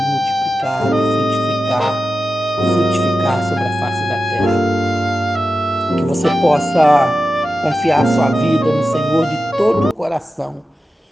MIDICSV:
0, 0, Header, 1, 3, 480
1, 0, Start_track
1, 0, Tempo, 892857
1, 454, Time_signature, 4, 2, 24, 8
1, 5327, End_track
2, 0, Start_track
2, 0, Title_t, "Harmonica"
2, 0, Program_c, 0, 22
2, 0, Note_on_c, 0, 79, 87
2, 336, Note_on_c, 0, 77, 70
2, 344, Note_off_c, 0, 79, 0
2, 498, Note_on_c, 0, 75, 82
2, 506, Note_off_c, 0, 77, 0
2, 956, Note_off_c, 0, 75, 0
2, 969, Note_on_c, 0, 70, 62
2, 969, Note_on_c, 0, 72, 62
2, 969, Note_on_c, 0, 75, 89
2, 1006, Note_off_c, 0, 70, 0
2, 1010, Note_off_c, 0, 72, 0
2, 1775, Note_on_c, 0, 77, 79
2, 1783, Note_off_c, 0, 75, 0
2, 1928, Note_on_c, 0, 80, 79
2, 1936, Note_off_c, 0, 77, 0
2, 2398, Note_on_c, 0, 77, 86
2, 2406, Note_off_c, 0, 80, 0
2, 2880, Note_on_c, 0, 76, 83
2, 2888, Note_off_c, 0, 77, 0
2, 3267, Note_off_c, 0, 76, 0
2, 3358, Note_on_c, 0, 74, 56
2, 3358, Note_on_c, 0, 76, 56
2, 3358, Note_on_c, 0, 79, 80
2, 3392, Note_off_c, 0, 76, 0
2, 3396, Note_off_c, 0, 74, 0
2, 3517, Note_on_c, 0, 77, 69
2, 3525, Note_off_c, 0, 79, 0
2, 3679, Note_on_c, 0, 74, 70
2, 3687, Note_off_c, 0, 77, 0
2, 4006, Note_on_c, 0, 77, 74
2, 4014, Note_off_c, 0, 74, 0
2, 4153, Note_on_c, 0, 79, 69
2, 4161, Note_off_c, 0, 77, 0
2, 4303, Note_off_c, 0, 79, 0
2, 4315, Note_on_c, 0, 77, 78
2, 4478, Note_on_c, 0, 75, 70
2, 4486, Note_off_c, 0, 77, 0
2, 4638, Note_on_c, 0, 73, 63
2, 4646, Note_off_c, 0, 75, 0
2, 4803, Note_on_c, 0, 75, 75
2, 4811, Note_off_c, 0, 73, 0
2, 4962, Note_on_c, 0, 77, 69
2, 4970, Note_off_c, 0, 75, 0
2, 5108, Note_off_c, 0, 77, 0
2, 5120, Note_on_c, 0, 73, 60
2, 5257, Note_off_c, 0, 73, 0
2, 5273, Note_on_c, 0, 75, 65
2, 5327, Note_off_c, 0, 75, 0
2, 5327, End_track
3, 0, Start_track
3, 0, Title_t, "Grand piano"
3, 0, Program_c, 1, 0
3, 0, Control_c, 1, 64, 127
3, 0, Note_on_c, 1, 44, 42
3, 0, Note_on_c, 1, 51, 39
3, 0, Note_on_c, 1, 55, 35
3, 0, Note_on_c, 1, 60, 38
3, 0, Note_on_c, 1, 62, 31
3, 0, Note_on_c, 1, 70, 48
3, 0, Note_on_c, 1, 72, 42
3, 427, Note_on_c, 1, 45, 45
3, 434, Note_off_c, 1, 55, 0
3, 442, Note_on_c, 1, 55, 41
3, 448, Note_off_c, 1, 44, 0
3, 448, Note_off_c, 1, 60, 0
3, 453, Note_off_c, 1, 51, 0
3, 453, Note_off_c, 1, 62, 0
3, 456, Note_on_c, 1, 60, 43
3, 458, Note_off_c, 1, 72, 0
3, 460, Control_c, 1, 64, 0
3, 463, Note_off_c, 1, 70, 0
3, 469, Note_on_c, 1, 63, 43
3, 488, Note_on_c, 1, 69, 48
3, 539, Control_c, 1, 64, 127
3, 1384, Note_on_c, 1, 44, 47
3, 1397, Note_on_c, 1, 54, 47
3, 1400, Note_off_c, 1, 45, 0
3, 1403, Note_off_c, 1, 60, 0
3, 1407, Note_off_c, 1, 55, 0
3, 1411, Note_on_c, 1, 60, 43
3, 1421, Note_off_c, 1, 63, 0
3, 1421, Control_c, 1, 64, 0
3, 1429, Note_on_c, 1, 65, 45
3, 1430, Note_off_c, 1, 69, 0
3, 1442, Note_on_c, 1, 70, 52
3, 1516, Control_c, 1, 64, 127
3, 2357, Note_on_c, 1, 43, 53
3, 2358, Note_off_c, 1, 44, 0
3, 2364, Note_off_c, 1, 54, 0
3, 2364, Note_on_c, 1, 55, 46
3, 2370, Note_off_c, 1, 65, 0
3, 2372, Note_off_c, 1, 60, 0
3, 2372, Note_on_c, 1, 58, 49
3, 2378, Note_on_c, 1, 65, 51
3, 2379, Control_c, 1, 64, 0
3, 2384, Note_on_c, 1, 69, 55
3, 2387, Note_off_c, 1, 70, 0
3, 2484, Control_c, 1, 64, 127
3, 3165, Note_on_c, 1, 53, 40
3, 3171, Note_on_c, 1, 60, 36
3, 3178, Note_on_c, 1, 67, 36
3, 3183, Note_on_c, 1, 70, 45
3, 4283, Note_off_c, 1, 60, 0
3, 4284, Note_off_c, 1, 70, 0
3, 4284, Note_on_c, 1, 46, 52
3, 4285, Note_off_c, 1, 43, 0
3, 4287, Note_on_c, 1, 56, 47
3, 4289, Note_off_c, 1, 53, 0
3, 4289, Note_off_c, 1, 55, 0
3, 4289, Note_on_c, 1, 61, 47
3, 4291, Note_on_c, 1, 60, 45
3, 4292, Note_on_c, 1, 70, 52
3, 4293, Note_off_c, 1, 58, 0
3, 4295, Note_off_c, 1, 65, 0
3, 4296, Note_off_c, 1, 67, 0
3, 4299, Note_off_c, 1, 69, 0
3, 4299, Control_c, 1, 64, 0
3, 4406, Control_c, 1, 64, 127
3, 5234, Note_on_c, 1, 44, 50
3, 5243, Note_off_c, 1, 56, 0
3, 5250, Note_off_c, 1, 46, 0
3, 5251, Note_on_c, 1, 56, 47
3, 5253, Note_off_c, 1, 61, 0
3, 5254, Note_off_c, 1, 60, 0
3, 5254, Note_off_c, 1, 70, 0
3, 5261, Control_c, 1, 64, 0
3, 5264, Note_on_c, 1, 60, 44
3, 5280, Note_on_c, 1, 66, 45
3, 5292, Note_on_c, 1, 70, 57
3, 5327, Note_off_c, 1, 44, 0
3, 5327, Note_off_c, 1, 56, 0
3, 5327, Note_off_c, 1, 60, 0
3, 5327, Note_off_c, 1, 66, 0
3, 5327, Note_off_c, 1, 70, 0
3, 5327, End_track
0, 0, End_of_file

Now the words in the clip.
multiplicar, de frutificar, frutificar sobre a face da terra. Que você possa confiar sua vida no Senhor de todo o coração